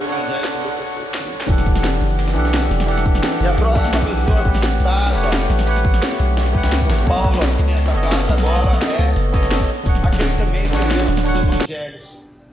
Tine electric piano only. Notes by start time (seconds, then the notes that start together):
Already playing: D3 D4 C#5 F#5
0.06 D3 D4 C#5
0.12 F#5
1.46 E3 D4 G4
1.51 A4 F#5
2.33 E3 D4 G4
2.38 A4 F#5
2.86 E3 D4 G4
2.90 A4 F#5
3.73 E3 D4 G4
3.77 A4 F#5
4.25 A3 G4 B4
4.29 C#5 F#5
5.12 A3 G4 B4
5.17 C#5 F#5
5.65 A3 G4 B4
5.69 C#5 F#5
6.52 A3 G4 B4
6.56 C#5 F#5
7.04 B3 A4 C#5
7.10 D#5
7.92 B3 A4 C#5
7.97 D#5
8.44 B3 A4 C#5
8.50 D#5
9.33 B3 A4 C#5 D#5
9.83 D3 D4 C#5
9.89 F#5
10.70 D3 D4 C#5
10.76 F#5
11.23 D3 D4 C#5
11.28 F#5